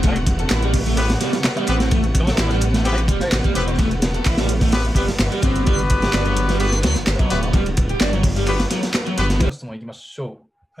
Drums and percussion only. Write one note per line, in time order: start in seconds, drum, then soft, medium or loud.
0.03 kick loud
0.03 closed hi-hat soft
0.03 ride loud
0.16 closed hi-hat soft
0.16 ride soft
0.26 kick loud
0.26 closed hi-hat medium
0.26 ride medium
0.39 closed hi-hat soft
0.50 snare loud
0.50 clap loud
0.50 closed hi-hat soft
0.50 ride loud
0.62 closed hi-hat soft
0.74 kick medium
0.74 closed hi-hat medium
0.74 open hi-hat medium
0.86 closed hi-hat soft
0.97 closed hi-hat soft
0.97 ride medium
1.10 snare medium
1.10 closed hi-hat soft
1.21 snare soft
1.21 closed hi-hat medium
1.21 ride medium
1.33 snare medium
1.33 closed hi-hat soft
1.44 snare loud
1.44 clap loud
1.44 closed hi-hat soft
1.44 ride medium
1.57 closed hi-hat soft
1.67 closed hi-hat medium
1.67 ride medium
1.80 snare medium
1.80 closed hi-hat soft
1.91 kick loud
1.91 closed hi-hat soft
1.91 ride medium
2.04 closed hi-hat soft
2.15 kick medium
2.15 closed hi-hat medium
2.15 ride medium
2.27 snare medium
2.27 closed hi-hat soft
2.38 snare loud
2.38 clap loud
2.38 closed hi-hat soft
2.38 ride medium
2.51 closed hi-hat soft
2.61 closed hi-hat medium
2.61 ride medium
2.74 snare soft
2.74 closed hi-hat soft
2.85 closed hi-hat soft
2.85 ride medium
2.98 closed hi-hat soft
3.08 kick medium
3.08 closed hi-hat medium
3.08 ride medium
3.20 snare soft
3.20 closed hi-hat soft
3.32 snare loud
3.32 clap loud
3.32 closed hi-hat soft
3.32 ride medium
3.44 kick loud
3.44 closed hi-hat soft
3.55 closed hi-hat medium
3.55 ride medium
3.68 closed hi-hat soft
3.79 kick loud
3.79 closed hi-hat soft
3.79 ride medium
3.91 closed hi-hat soft
3.91 ride soft
4.02 snare loud
4.02 closed hi-hat medium
4.02 ride medium
4.14 closed hi-hat soft
4.25 kick medium
4.25 clap loud
4.25 closed hi-hat soft
4.25 open hi-hat medium
4.37 snare loud
4.37 closed hi-hat soft
4.37 ride medium
4.49 closed hi-hat medium
4.61 kick medium
4.61 closed hi-hat soft
4.61 open hi-hat medium
4.72 snare loud
4.72 closed hi-hat soft
4.72 ride medium
4.85 closed hi-hat soft
4.95 kick medium
4.95 closed hi-hat medium
4.95 open hi-hat medium
5.08 snare soft
5.08 closed hi-hat soft
5.19 snare loud
5.19 clap loud
5.19 closed hi-hat soft
5.19 ride medium
5.32 closed hi-hat soft
5.42 kick loud
5.42 closed hi-hat medium
5.42 ride medium
5.56 closed hi-hat soft
5.66 kick loud
5.66 closed hi-hat soft
5.66 ride medium
5.79 closed hi-hat soft
5.90 kick medium
5.90 closed hi-hat medium
5.90 ride medium
6.02 snare medium
6.02 closed hi-hat soft
6.13 snare loud
6.13 clap loud
6.13 closed hi-hat soft
6.13 ride medium
6.26 closed hi-hat soft
6.37 closed hi-hat medium
6.37 ride medium
6.49 snare soft
6.49 closed hi-hat soft
6.60 closed hi-hat soft
6.60 ride medium
6.72 snare soft
6.72 closed hi-hat soft
6.83 snare loud
6.83 closed hi-hat medium
6.83 ride medium
6.95 snare soft
6.95 closed hi-hat soft
7.07 snare loud
7.07 clap loud
7.07 closed hi-hat soft
7.07 ride medium
7.19 kick loud
7.19 closed hi-hat soft
7.30 closed hi-hat medium
7.30 ride medium
7.43 closed hi-hat soft
7.53 kick loud
7.53 closed hi-hat soft
7.53 ride medium
7.66 closed hi-hat soft
7.66 ride soft
7.77 kick medium
7.77 closed hi-hat medium
7.77 ride medium
7.89 closed hi-hat soft
8.00 snare loud
8.00 clap loud
8.00 closed hi-hat soft
8.00 ride medium
8.13 closed hi-hat soft
8.23 kick loud
8.23 closed hi-hat medium
8.23 open hi-hat medium
8.36 closed hi-hat soft
8.46 closed hi-hat soft
8.46 ride medium
8.60 snare medium
8.60 closed hi-hat soft
8.70 snare soft
8.70 closed hi-hat medium
8.70 ride medium
8.83 snare medium
8.83 closed hi-hat soft
8.94 snare loud
8.94 clap loud
8.94 closed hi-hat soft
8.94 ride medium
9.07 closed hi-hat soft
9.18 closed hi-hat medium
9.18 ride medium
9.30 snare soft
9.30 closed hi-hat soft
9.40 kick loud
9.40 closed hi-hat soft
9.40 ride medium